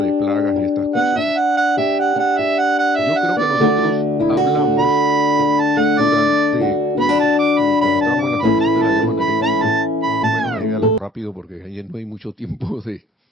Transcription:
Already playing: steel-string acoustic guitar G2 D4 G4
0.56 steel-string acoustic guitar G2
0.95 steel-string acoustic guitar B3, harmonica F#5
1.16 steel-string acoustic guitar G2 D4, harmonica E5
1.38 harmonica F#5
1.57 harmonica F#5
1.77 steel-string acoustic guitar G2 G4, harmonica E5
2.00 harmonica F#5
2.16 steel-string acoustic guitar D4, harmonica F#5
2.38 steel-string acoustic guitar G2, harmonica E5
2.59 harmonica F#5
2.79 harmonica F#5
2.96 steel-string acoustic guitar G2, harmonica E5
3.18 harmonica F#5
3.37 steel-string acoustic guitar B3, harmonica D5
3.59 steel-string acoustic guitar D2 D3 A3 D4 F#4
4.20 steel-string acoustic guitar D2 E4
4.37 steel-string acoustic guitar F#4
4.57 steel-string acoustic guitar D4
4.79 steel-string acoustic guitar D2, harmonica B5
5.39 steel-string acoustic guitar D2
5.60 harmonica A5
5.77 steel-string acoustic guitar A3, harmonica F#5
5.99 steel-string acoustic guitar D2 D4, harmonica D5
6.60 steel-string acoustic guitar D2 F#4
6.97 steel-string acoustic guitar B3, harmonica B5
7.09 steel-string acoustic guitar D4
7.20 steel-string acoustic guitar D2, harmonica A5
7.39 harmonica D6
7.59 harmonica B5
7.81 steel-string acoustic guitar F#2, harmonica B5
8.01 harmonica A5
8.18 steel-string acoustic guitar G2, harmonica D6
8.41 steel-string acoustic guitar A2 E3 A3 C#4 E4, harmonica B5
8.60 harmonica B5
8.82 harmonica A5
9.02 steel-string acoustic guitar A2 E4
9.20 harmonica B5
9.41 steel-string acoustic guitar C#4, harmonica B5
9.62 steel-string acoustic guitar A2, harmonica A5
10.03 harmonica B5
10.23 steel-string acoustic guitar A2, harmonica A5
10.60 steel-string acoustic guitar A3
10.82 steel-string acoustic guitar A2 A4

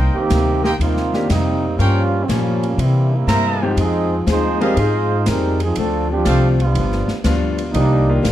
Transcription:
Already playing: upright bass C2, steel-string acoustic guitar C3 G3 A#3 D#4, trumpet section A#4 C5 D#5 G5
0.14 trombone section D#3 A#3 C4 G4, muted upright bass stroke
0.30 upright bass D2, steel-string acoustic guitar C3 G3 A#3 D#4, snare, hi-hat pedal, ride
0.63 trombone section D#3 A#3 C4 G4, trumpet section A#4 C5 D#5 G5, snare
0.79 upright bass D#2, steel-string acoustic guitar C3 G3 A#3 D#4, trombone section A#3 C4 D#4 F4, ride
0.97 snare
1.13 grand piano D#3 A#3 C4 D4 G4, snare
1.30 upright bass F2, steel-string acoustic guitar C3 G3 A#3 D#4, trombone section G3 A#3 C4 D#4, snare, hi-hat pedal, ride
1.78 steel-string acoustic guitar G2 F3 A#3 C#4, upright bass G2, trombone section G3 A#3 C#4 F4, trumpet section A#4 C#5 F5 G5, ride
2.24 steel-string acoustic guitar G2, trombone section F3 C4
2.28 upright bass A#2, steel-string acoustic guitar F3 A#3 C#4, trombone section G3 A#3 C#4, snare, hi-hat pedal, ride
2.63 ride
2.78 steel-string acoustic guitar C3 G3 A#3 E4, upright bass C3, trombone section E3 G3 A#3 C4, ride
3.14 trombone section G3 A#3 C4 E4
3.27 upright bass G2, steel-string acoustic guitar C3 G3 A#3 E4, trumpet section A#4 C5 E5 A#5, snare, hi-hat pedal, ride
3.62 grand piano F3 G#3 C4 D#4 G4
3.76 upright bass F2, steel-string acoustic guitar F3 C4 D#4 G#4, trombone section F3 G#3 C4 D#4, ride
4.26 upright bass D#2, steel-string acoustic guitar F3 C4 D#4 G#4, trombone section G#3 D#4 F4 C5, snare, hi-hat pedal, ride
4.60 grand piano F3 G#3 C4 D#4 G4, trombone section G3 C4 D#4 A#4, trumpet section G#4 C5 D#5 F5, ride
4.76 upright bass G#2, steel-string acoustic guitar F3 C4 D#4 G#4, trombone section G#3 D#4 F4 C5, ride
5.26 upright bass F2, steel-string acoustic guitar F3 C4 D#4 G#4, trombone section G3 C4 D#4 A#4, snare, hi-hat pedal, ride
5.60 trombone section F3 C4 D#4 G#4, ride
5.75 upright bass D2, steel-string acoustic guitar D3 A3 C4, trombone section A4, ride
5.80 trombone section F3 C4 D4, steel-string acoustic guitar F4
6.11 trombone section F3 C4 D4 G4
6.25 upright bass C2, steel-string acoustic guitar D3 A3 C4, trumpet section A4 C5 D5 F5, snare, hi-hat pedal, ride
6.30 steel-string acoustic guitar F4
6.60 trombone section G3 B3 D4 F4, ride
6.75 upright bass G1, steel-string acoustic guitar G2 F3, ride
6.79 steel-string acoustic guitar B3 D4
6.92 snare
7.08 muted upright bass stroke, snare
7.24 upright bass D2, steel-string acoustic guitar G2 F3 B3 D4, grand piano F3 G3 B3 D4 F4, snare, hi-hat pedal, ride
7.58 ride
7.72 upright bass C2, steel-string acoustic guitar C3 F3 A#3 D#4, trombone section G3 A#3 D4 D#4, ride
8.09 grand piano D#3 G3 A#3 D4 F4
8.22 upright bass A#1, steel-string acoustic guitar C3 F3 A#3 D#4, snare, hi-hat pedal, ride

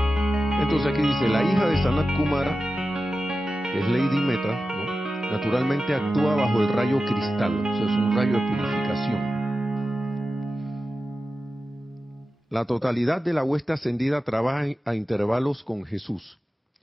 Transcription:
Already playing: fingered electric bass C#2, clean electric guitar C#3 C#4, steel-string acoustic guitar D#3 G#3 G#4, tonewheel organ G#4 C#5 D#5 C#6
0.00 clean electric guitar G#4
0.16 clean electric guitar G#3
0.34 clean electric guitar D#4
0.52 clean electric guitar G#4
0.69 clean electric guitar C#3
0.87 clean electric guitar C#4
1.04 clean electric guitar G#4
1.21 clean electric guitar G#3
1.39 clean electric guitar D#4
1.57 clean electric guitar G#4
1.74 fingered electric bass F#1, clean electric guitar F#3
1.91 clean electric guitar C#4
2.09 clean electric guitar A#4
2.26 clean electric guitar C#4
2.43 clean electric guitar F#4
2.61 clean electric guitar A#4
2.78 clean electric guitar F#3
2.96 clean electric guitar C#4
3.13 clean electric guitar A#4
3.30 clean electric guitar C#4
3.47 clean electric guitar F#4
3.65 clean electric guitar A#4
3.82 clean electric guitar F#3
3.99 clean electric guitar D#4
4.17 clean electric guitar A#4
4.34 clean electric guitar D#4
4.52 clean electric guitar F#4
4.70 clean electric guitar A#4
4.88 clean electric guitar F#3
5.05 clean electric guitar D#4
5.23 clean electric guitar A#4
5.42 clean electric guitar D#4
5.61 clean electric guitar F#4
5.80 clean electric guitar A#4
5.99 clean electric guitar G#2
6.18 clean electric guitar C#4
6.38 clean electric guitar G#4
6.59 clean electric guitar G#3
6.79 clean electric guitar F4
7.00 clean electric guitar G#4
7.21 clean electric guitar G#2
7.42 clean electric guitar C4
7.65 clean electric guitar G#4
7.88 clean electric guitar G#3
8.12 clean electric guitar D#4
8.34 clean electric guitar G#4
8.53 clean electric guitar C#3
8.59 clean electric guitar G#3
8.64 clean electric guitar C#4
8.68 clean electric guitar F4
8.72 clean electric guitar G#4

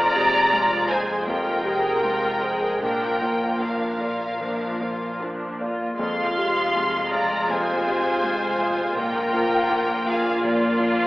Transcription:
Already playing: double bass section F1, felt piano F2, cello section F2, harp F2 F3 F4, viola section F3 F4, violin section D5 A#5
0.15 felt piano C3, viola section G#3 G#4, harp C5
0.52 viola section F3 F4, felt piano G#3, harp F4
0.89 harp G#3, viola section G#3 G#4, violin section C5 G#5, felt piano C5
1.26 felt piano F2, harp C3, viola section F3 F4, violin section A#4 G5
1.64 felt piano C3, viola section G#3 G#4, harp C5
2.02 viola section F3 F4, felt piano G#3, harp F4
2.42 viola section G#3 G#4, harp G#3, felt piano C5
2.81 double bass section A#1, felt piano A#2, cello section A#2, harp A#2, viola section F3 D4, violin section A#4 G5
3.21 felt piano F3, viola section A#3 F4, harp D5
3.60 viola section F3 D4, felt piano A#3, harp F4, violin section A#4 F5
4.00 viola section A#3 F4, harp A#3, felt piano D5
4.40 felt piano A#2, viola section F3 D4, harp F3
4.80 felt piano F3, viola section A#3 F4, harp D5
5.20 viola section F3 D4, felt piano A#3, harp F4
5.60 harp A#3, viola section A#3 F4, felt piano D5
5.98 double bass section F1, cello section F2, harp F2, felt piano F2, viola section G#3 F4, violin section F5 C6
6.37 felt piano C3, harp F5
6.75 felt piano G#3, harp F4
7.12 harp G#3, violin section D5 A#5, felt piano F5
7.49 felt piano F2, harp C3, violin section C5 G#5
7.86 felt piano C3, harp F5
8.23 felt piano G#3, harp F4
8.60 harp G#3, felt piano F5
8.96 double bass section A#1, cello section A#2, felt piano A#2, harp A#2, viola section A#3, violin section A#4 G5
9.33 felt piano F3, harp F5
9.70 felt piano A#3, harp F4
10.06 harp A#3, violin section G#4 F5, felt piano F5
10.43 felt piano A#2, harp F3, violin section F4 D5
10.79 felt piano F3, harp F5

